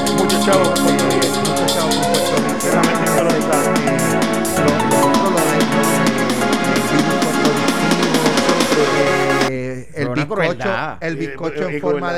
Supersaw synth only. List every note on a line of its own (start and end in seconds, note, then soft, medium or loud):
2.37 2.53 E3 medium
2.37 2.53 A3 medium
2.37 2.53 C#4 medium
2.37 2.53 F#4 medium
2.37 2.53 C#5 medium
2.72 3.04 E3 medium
2.72 3.04 A3 medium
2.72 3.04 C#4 medium
2.72 3.04 F#4 medium
2.72 3.04 E5 medium
3.06 3.32 E3 medium
3.06 3.32 A3 medium
3.06 3.32 C#4 medium
3.06 3.32 F#4 medium
3.06 3.32 E5 loud
3.53 3.78 E3 medium
3.53 3.78 A3 medium
3.53 3.78 C#4 medium
3.53 3.78 F#4 medium
3.53 3.78 E5 medium
3.87 4.19 E3 medium
3.87 4.19 A3 medium
3.87 4.19 C#4 medium
3.87 4.19 F#4 medium
3.87 4.19 C#5 loud
4.22 4.38 E3 medium
4.22 4.38 A3 medium
4.22 4.38 C#4 medium
4.22 4.38 F#4 medium
4.22 4.38 C#5 medium
4.57 4.88 E3 medium
4.57 4.88 A3 medium
4.57 4.88 C#4 medium
4.57 4.88 F#4 medium
4.57 4.88 E5 medium
4.91 5.17 E3 loud
4.91 5.16 A3 medium
4.91 5.16 C#4 medium
4.91 5.17 F#4 medium
4.91 5.17 E5 loud
5.37 5.63 E3 medium
5.37 5.63 A3 medium
5.37 5.63 C#4 medium
5.37 5.63 F#4 medium
5.37 5.63 E5 medium
5.72 6.04 E3 medium
5.72 6.04 A3 medium
5.72 6.04 C#4 medium
5.72 6.04 F#4 medium
5.72 6.04 C#5 loud
6.07 6.22 F3 medium
6.07 6.22 G#3 medium
6.07 6.22 C#4 medium
6.07 6.22 G#4 medium
6.07 6.22 C#5 medium
6.41 6.73 F3 medium
6.41 6.73 G#3 medium
6.41 6.73 C#4 medium
6.41 6.73 G#4 medium
6.41 6.73 F5 medium
6.76 6.97 F3 medium
6.76 6.97 G#3 medium
6.76 6.97 C#4 medium
6.76 6.97 G#4 medium
6.76 6.97 F5 loud
6.99 7.15 F3 medium
6.99 7.15 G#3 medium
6.99 7.15 C#4 medium
6.99 7.15 G#4 medium
6.99 7.15 C#5 medium
7.33 7.65 F3 medium
7.33 7.65 G#3 medium
7.33 7.65 C#4 medium
7.33 7.65 G#4 medium
7.33 7.65 F5 medium
7.68 7.89 F3 medium
7.68 7.89 G#3 medium
7.68 7.89 C#4 medium
7.68 7.89 G#4 medium
7.68 7.89 F5 loud
7.91 8.07 F3 medium
7.91 8.07 G#3 medium
7.91 8.07 C#4 medium
7.91 8.07 G#4 medium
7.91 8.07 C#5 medium
8.26 8.35 F3 medium
8.26 8.35 G#3 medium
8.26 8.35 C#4 medium
8.26 8.35 G#4 medium
8.26 8.35 F5 medium
8.37 8.53 F3 medium
8.37 8.53 G#3 medium
8.37 8.53 C#4 medium
8.37 8.53 G#4 medium
8.37 8.53 C#5 medium
8.72 8.82 F3 medium
8.72 8.82 G#3 medium
8.72 8.82 C#4 medium
8.72 8.82 G#4 medium
8.72 8.82 F5 medium
8.83 8.99 F3 medium
8.83 8.99 G#3 medium
8.83 8.99 C#4 medium
8.83 8.99 G#4 medium
8.83 8.99 C#5 medium
9.06 9.22 F3 medium
9.06 9.22 G#3 medium
9.06 9.22 C#4 medium
9.06 9.22 G#4 medium
9.06 9.22 C#5 medium
9.30 9.45 F3 medium
9.30 9.45 G#3 medium
9.30 9.45 C#4 medium
9.30 9.45 G#4 medium
9.30 9.45 C#5 medium